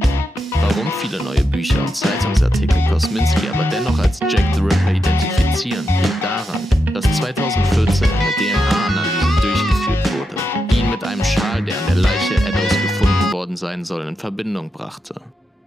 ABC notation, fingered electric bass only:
X:1
M:4/4
L:1/16
Q:1/4=90
K:G#dor
V:1 name="Fingered electric bass" clef=bass
C,, z2 D,, z4 C,, z C, z2 G,, B,,, C,, | D,,2 z D,, z D, z D,, z2 D,,2 F,,2 D,, z | D,, z2 F,, z4 D,, z D, z2 F,,, E,,, F,,, | G,,, z2 C,, z G,, z D,, z G,, z G,,, z4 |
G,,, z2 G,,, z G,, z F,, G,, z2 G,, G,,2 F,, z |]